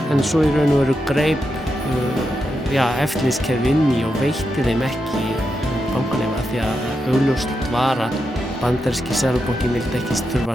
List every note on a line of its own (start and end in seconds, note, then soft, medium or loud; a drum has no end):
0.00 0.10 C3 medium
0.00 0.16 D3 loud
0.00 0.17 A3 medium
0.00 0.18 A3 medium
0.00 0.18 D4 loud
0.00 0.43 D4 medium
0.00 0.15 E4 medium
0.00 0.19 E4 medium
0.00 0.18 F#4 loud
0.00 0.19 F#4 medium
0.00 0.42 F#4 medium
0.00 0.42 A4 medium
0.00 0.15 C5 medium
0.00 0.42 E5 medium
0.18 0.35 D2 medium
0.18 0.42 D3 medium
0.18 0.42 A3 medium
0.18 0.42 D4 medium
0.18 0.42 F#4 medium
0.18 0.44 F#4 medium
0.18 0.45 D5 medium
0.18 0.43 E5 medium
0.18 snare loud
0.18 ride medium
0.42 0.59 E1 medium
0.42 0.65 E2 loud
0.42 0.66 B2 medium
0.42 0.67 E3 medium
0.42 0.67 G3 medium
0.42 2.64 G3 medium
0.42 0.68 B3 loud
0.42 2.64 B3 medium
0.42 0.89 E4 medium
0.42 0.68 E4 medium
0.42 0.68 F#4 medium
0.42 1.03 G4 medium
0.42 0.68 G4 loud
0.42 0.90 B4 loud
0.42 1.03 E5 medium
0.42 2.64 E5 medium
0.42 1.04 F#5 medium
0.42 kick loud
0.42 ride medium
0.67 0.84 E1 medium
0.67 0.93 E2 medium
0.67 0.93 B2 medium
0.67 0.93 E3 medium
0.67 0.93 G3 medium
0.67 1.17 B3 medium
0.67 0.93 E4 medium
0.67 0.93 F#4 medium
0.67 1.18 G4 loud
0.67 ride loud
0.93 1.09 E1 medium
0.93 1.16 E3 soft
0.93 1.17 G3 soft
0.93 1.17 E4 soft
0.93 2.37 F#4 medium
0.93 1.18 F#4 soft
0.93 2.38 D5 medium
0.93 ride medium
1.16 1.34 E1 medium
1.16 1.40 E2 medium
1.16 1.41 B2 medium
1.16 1.42 E3 medium
1.16 1.57 G3 medium
1.16 1.43 G3 medium
1.16 1.43 B3 medium
1.16 1.42 E4 medium
1.16 1.43 G4 medium
1.16 1.57 E5 medium
1.16 1.58 A5 medium
1.16 snare loud
1.16 ride medium
1.41 1.58 E1 medium
1.41 1.65 E2 medium
1.41 1.66 B2 medium
1.41 1.68 E3 soft
1.41 1.68 G3 soft
1.41 1.67 B3 medium
1.41 1.68 E4 soft
1.41 1.68 G4 medium
1.41 kick loud
1.41 ride medium
1.66 1.82 E1 loud
1.66 1.92 E2 medium
1.66 1.93 B2 medium
1.66 1.93 E3 medium
1.66 2.06 G3 medium
1.66 1.93 G3 medium
1.66 2.17 B3 loud
1.66 1.92 E4 loud
1.66 1.92 F#4 loud
1.66 2.17 G4 loud
1.66 2.07 E5 medium
1.66 2.07 F#5 loud
1.66 kick loud
1.66 ride loud
1.92 2.07 D2 medium
1.92 2.16 E3 medium
1.92 2.17 G3 medium
1.92 2.17 E4 medium
1.92 2.17 F#4 medium
1.92 kick medium
1.92 ride medium
2.16 2.32 E1 medium
2.16 2.39 E2 medium
2.16 2.40 B2 medium
2.16 2.41 E3 medium
2.16 2.42 G3 medium
2.16 2.41 B3 medium
2.16 2.41 E4 medium
2.16 2.40 F#4 medium
2.16 2.56 G4 medium
2.16 2.42 G4 medium
2.16 2.56 E5 medium
2.16 2.57 F#5 medium
2.16 snare loud
2.16 ride medium
2.41 2.56 E1 medium
2.41 2.64 E2 loud
2.41 2.65 B2 medium
2.41 2.66 E3 soft
2.41 2.65 G3 medium
2.41 2.65 B3 medium
2.41 2.66 E4 medium
2.41 2.66 F#4 medium
2.41 2.66 G4 loud
2.41 kick medium
2.41 ride medium
2.65 2.81 G1 medium
2.65 2.91 G2 medium
2.65 2.90 D3 loud
2.65 2.91 G3 medium
2.65 4.62 G3 medium
2.65 2.91 B3 medium
2.65 4.62 D4 medium
2.65 2.90 D4 medium
2.65 3.06 G4 loud
2.65 2.90 G4 medium
2.65 3.06 B4 loud
2.65 4.62 D5 medium
2.65 3.06 D5 loud
2.65 kick loud
2.65 crash loud
2.91 3.06 G1 medium
2.91 3.14 G3 soft
2.91 3.16 B3 medium
2.91 3.16 D4 soft
2.91 3.16 G4 soft
2.91 ride medium
3.15 3.31 G1 loud
3.15 3.37 G2 medium
3.15 3.38 D3 medium
3.15 3.40 G3 medium
3.15 3.41 B3 medium
3.15 3.40 D4 medium
3.15 3.55 G4 medium
3.15 3.40 G4 loud
3.15 3.39 G4 medium
3.15 3.55 B4 medium
3.15 3.56 E5 medium
3.15 3.42 E5 medium
3.15 snare loud
3.15 ride loud
3.38 3.55 G1 medium
3.38 3.63 G2 loud
3.38 3.64 D3 medium
3.38 3.66 B3 soft
3.38 3.65 D4 medium
3.38 3.65 G4 medium
3.38 kick loud
3.38 ride medium
3.43 3.66 G3 soft
3.43 3.77 F#4 medium
3.43 3.76 D5 loud
3.65 3.80 G1 loud
3.65 3.91 G2 medium
3.65 3.91 D3 medium
3.65 3.91 G3 medium
3.65 3.91 B3 medium
3.65 3.90 D4 medium
3.65 4.05 G4 medium
3.65 3.90 G4 medium
3.65 4.05 B4 medium
3.65 4.05 E5 medium
3.65 kick loud
3.65 ride loud
3.79 4.13 E4 medium
3.79 4.17 C5 loud
3.90 4.05 E2 medium
3.90 4.14 G3 soft
3.90 4.15 B3 medium
3.90 4.15 D4 medium
3.90 4.15 G4 medium
3.90 ride medium
4.14 4.30 G1 medium
4.14 4.38 G2 medium
4.14 4.39 D3 medium
4.14 4.40 G3 medium
4.14 4.40 B3 medium
4.14 4.39 D4 medium
4.14 4.54 G4 medium
4.14 4.61 G4 medium
4.14 4.38 G4 medium
4.14 4.54 B4 medium
4.14 4.65 D5 loud
4.14 4.54 E5 medium
4.14 snare loud
4.14 ride loud
4.39 4.55 G1 medium
4.39 4.62 G2 medium
4.39 4.63 D3 medium
4.39 4.64 G3 soft
4.39 4.64 B3 medium
4.39 4.64 D4 medium
4.39 4.64 G4 medium
4.39 kick medium
4.39 ride medium
4.63 4.79 A1 medium
4.63 4.89 A2 medium
4.63 4.89 E3 medium
4.63 4.89 C4 medium
4.63 6.61 C4 medium
4.63 4.88 E4 medium
4.63 6.61 E4 medium
4.63 4.75 A4 medium
4.63 5.03 A4 loud
4.63 6.61 A4 medium
4.63 4.87 A4 medium
4.63 5.04 C5 medium
4.63 5.04 E5 loud
4.63 6.61 E5 medium
4.63 4.76 E5 loud
4.63 kick loud
4.63 ride medium
4.77 5.11 E4 medium
4.77 5.16 C5 medium
4.88 5.04 A1 medium
4.88 5.12 C4 soft
4.88 5.13 E4 soft
4.88 5.13 A4 soft
4.88 ride medium
5.12 5.29 A1 medium
5.12 5.36 A2 medium
5.12 5.38 E3 medium
5.12 5.37 C4 medium
5.12 5.38 E4 medium
5.12 5.36 A4 medium
5.12 5.54 A4 medium
5.12 5.37 A4 medium
5.12 5.54 C5 medium
5.12 5.40 E5 medium
5.12 5.54 E5 medium
5.12 snare loud
5.12 ride loud
5.37 5.54 A1 medium
5.37 5.61 A2 medium
5.37 5.62 E3 medium
5.37 5.63 C4 soft
5.37 5.61 D4 medium
5.37 5.63 E4 soft
5.37 5.62 A4 medium
5.37 5.64 B4 medium
5.37 kick loud
5.37 ride medium
5.63 5.78 A1 loud
5.63 5.88 A2 medium
5.63 5.88 E3 medium
5.63 5.88 C4 medium
5.63 6.33 E4 medium
5.63 5.88 E4 medium
5.63 6.03 A4 medium
5.63 5.87 A4 medium
5.63 6.34 C5 medium
5.63 6.04 C5 medium
5.63 6.04 E5 medium
5.63 kick loud
5.63 ride loud
5.88 6.03 G2 medium
5.88 6.13 C4 soft
5.88 6.13 E4 medium
5.88 6.13 A4 medium
5.88 kick medium
5.88 ride medium
6.12 6.28 A1 medium
6.12 6.35 A2 medium
6.12 6.37 E3 medium
6.12 6.36 C4 medium
6.12 6.37 E4 medium
6.12 6.53 A4 medium
6.12 6.37 A4 medium
6.12 6.53 C5 medium
6.12 6.53 E5 medium
6.12 snare loud
6.12 ride loud
6.36 6.53 A1 medium
6.36 6.60 A2 medium
6.36 6.60 E3 medium
6.36 6.62 C4 medium
6.36 6.63 E4 medium
6.36 6.62 A4 medium
6.36 kick medium
6.36 ride medium
6.62 6.78 D2 medium
6.62 6.87 D3 medium
6.62 6.87 F#3 medium
6.62 6.87 A3 loud
6.62 6.88 D4 loud
6.62 8.36 D4 medium
6.62 6.87 E4 loud
6.62 7.11 F#4 loud
6.62 7.03 F#4 loud
6.62 8.35 F#4 medium
6.62 8.36 A4 medium
6.62 7.03 D5 loud
6.62 7.03 E5 loud
6.62 8.35 E5 medium
6.62 kick loud
6.62 crash loud
6.87 7.02 D2 medium
6.87 7.12 A3 soft
6.87 7.13 D4 soft
6.87 7.12 E4 soft
6.87 ride medium
7.10 7.27 D2 loud
7.10 7.35 D3 medium
7.10 7.37 F#3 medium
7.10 7.35 A3 medium
7.10 7.35 D4 medium
7.10 7.36 F#4 medium
7.10 7.52 F#4 medium
7.10 7.52 D5 medium
7.10 7.36 D5 medium
7.10 7.53 E5 medium
7.10 7.37 A5 loud
7.10 snare loud
7.10 ride loud
7.15 7.35 E4 medium
7.36 7.52 D2 medium
7.36 7.59 D3 medium
7.36 7.62 A3 soft
7.36 7.62 D4 medium
7.36 7.61 E4 medium
7.36 7.60 F#4 loud
7.36 7.61 G5 loud
7.36 kick loud
7.36 ride medium
7.41 7.62 B4 medium
7.61 7.77 D2 loud
7.61 7.87 D3 medium
7.61 7.87 F#3 medium
7.61 7.87 A3 medium
7.61 7.86 D4 medium
7.61 7.85 E4 medium
7.61 8.10 F#4 loud
7.61 8.02 F#4 medium
7.61 8.09 A4 medium
7.61 8.02 D5 medium
7.61 8.08 F#5 medium
7.61 8.02 F#5 medium
7.61 kick loud
7.61 ride medium
7.86 8.01 C3 medium
7.86 8.10 A3 soft
7.86 8.11 D4 medium
7.86 8.12 E4 medium
7.86 ride medium
8.10 8.27 D2 medium
8.10 8.34 D3 medium
8.10 8.36 F#3 medium
8.10 8.34 A3 medium
8.10 8.36 D4 medium
8.10 8.35 F#4 medium
8.10 8.37 F#4 medium
8.10 8.37 D5 medium
8.10 snare loud
8.10 ride medium
8.14 8.36 F#5 medium
8.34 8.51 E1 medium
8.34 8.58 E2 loud
8.34 8.59 B2 loud
8.34 8.59 E3 loud
8.34 8.60 G3 soft
8.34 8.60 B3 medium
8.34 8.60 E4 medium
8.34 8.61 F#4 medium
8.34 8.42 G4 medium
8.34 8.61 G4 loud
8.34 8.96 G4 medium
8.34 10.46 G4 medium
8.34 8.43 E5 loud
8.34 8.97 E5 medium
8.34 10.46 F#5 medium
8.34 8.97 F#5 medium
8.34 kick loud
8.34 crash medium
8.38 10.36 E3 medium
8.38 10.46 E4 medium
8.38 10.46 B4 medium
8.60 8.76 E1 medium
8.60 8.86 E2 medium
8.60 8.86 B2 medium
8.60 9.09 E3 loud
8.60 8.86 G3 medium
8.60 8.86 B3 medium
8.60 8.85 E4 medium
8.60 8.84 F#4 medium
8.60 9.11 G4 loud
8.86 9.02 E1 medium
8.86 9.09 G3 soft
8.86 9.10 B3 soft
8.86 9.11 E4 medium
8.86 9.11 F#4 medium
8.86 ride medium
9.09 9.27 E1 loud
9.09 9.33 E2 medium
9.09 9.33 B2 medium
9.09 9.34 E3 medium
9.09 9.36 G3 medium
9.09 9.35 B3 medium
9.09 9.34 E4 medium
9.09 9.33 F#4 medium
9.09 9.35 G4 loud
9.09 9.51 G4 medium
9.09 9.52 E5 medium
9.09 9.52 F#5 medium
9.09 snare loud
9.09 ride loud
9.14 9.21 E5 loud
9.14 9.22 A5 medium
9.34 9.51 E1 medium
9.34 9.57 E2 medium
9.34 9.58 B2 medium
9.34 9.58 E3 medium
9.34 9.59 G3 medium
9.34 9.60 B3 soft
9.34 9.61 E4 medium
9.34 9.60 F#4 soft
9.34 9.60 G4 medium
9.34 9.60 B4 medium
9.34 kick medium
9.34 ride medium
9.40 9.63 G5 loud
9.59 9.76 E1 medium
9.59 9.86 E2 medium
9.59 9.86 B2 medium
9.59 10.10 E3 loud
9.59 9.86 G3 medium
9.59 9.86 B3 medium
9.59 9.86 E4 medium
9.59 9.85 F#4 medium
9.59 10.11 G4 loud
9.59 10.01 G4 medium
9.59 10.01 E5 medium
9.59 10.01 F#5 medium
9.59 kick loud
9.59 ride loud
9.64 10.09 B4 medium
9.64 10.09 F#5 medium
9.85 10.01 D2 medium
9.85 10.09 G3 soft
9.85 10.11 B3 soft
9.85 10.11 F#4 medium
9.85 kick medium
9.85 ride medium
10.10 10.25 E1 medium
10.10 10.33 E2 medium
10.10 10.33 B2 medium
10.10 10.34 E3 medium
10.10 10.36 G3 medium
10.10 10.36 B3 medium
10.10 10.35 E4 medium
10.10 10.35 F#4 medium
10.10 10.46 G4 medium
10.10 10.35 G4 medium
10.10 10.46 E5 medium
10.10 10.46 F#5 medium
10.10 snare loud
10.10 ride loud
10.34 10.46 A1 loud
10.34 10.46 E2 medium
10.34 10.46 B2 medium
10.34 10.46 E3 loud
10.34 10.46 B3 soft
10.34 10.46 E4 medium
10.34 10.46 F#4 medium
10.34 10.46 G4 medium
10.34 10.46 G4 loud
10.34 10.46 E5 loud
10.34 kick medium
10.34 ride medium
10.38 10.46 G3 soft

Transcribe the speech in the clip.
en mm. svo í raun og veru greip uh, eftirlýskerfi inn í og veitti þeim ekki mm. uh, bankalega að því að augljóslt var að bandaríski selbankin vildi ekki þurfa